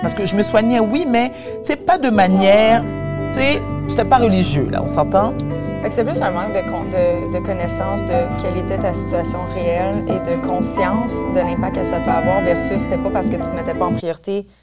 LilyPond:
<<
  \new Staff \with { instrumentName = "Cello" } { \time 3/4 \key g \major \tempo 4 = 91 e'2 r4 | d'4 e'4 d'8 d'8 | b4 d'4 e'8 d'8 | e'4 c'4 e'4 |
d'4 c'2 | c'8 d'8 e'8 d'8 c'8 e'8~ | e'4 d'4 c'8 e'8 | }
  \new Staff \with { instrumentName = "Felt piano" } { \time 3/4 \key g \major << { r4. b'8 a'4 | b'2. | e''4 d''8 c''8 b'4 | c''2. |
fis''4 e''8 r4. | e''4 b''4 a''4 | fis''2 e''4 | } \\ { e,8 b,8 d'8 g'8 b'8 g'8 | g,16 g16 <d' g'>16 d16 g16 d16 <d' g'>16 g8 d16 <d' g'>16 g16 | g,16 d16 <d' g'>16 g16 d16 g16 <d' g'>16 d8 g16 <d' g'>16 d16 | g,16 g16 <e' c''>16 e16 g16 e16 <e' c''>16 g8 e16 <e' c''>16 g16 |
g,16 e16 <e' c''>16 g16 e16 g16 <e' c''>16 e8 g16 <e' c''>16 e16 | a,,16 c'16 <e' a'>16 e,16 c'16 e,16 <e' a'>16 c'8 e,16 <e' a'>16 c'16 | a,,16 e,16 <e' a'>16 c'16 e,16 c'16 <e' a'>16 e,8 c'16 <e' a'>16 e,16 | } >> }
  \new Staff \with { instrumentName = "Double bass" } { \clef bass \time 3/4 \key g \major r2. | g,,2.~ | g,,2. | g,,2.~ |
g,,2. | a,,2.~ | a,,2. | }
>>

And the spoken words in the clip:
Parce que je me soignais, oui, mais c'est pas de manière. Tu sais, j'étais pas religieux, là, on s'entend? Fait que c'est plus un manque de, de, de connaissance de quelle était ta situation réelle et de conscience de l'impact que ça peut avoir versus c'était pas parce que tu te mettais pas en priorité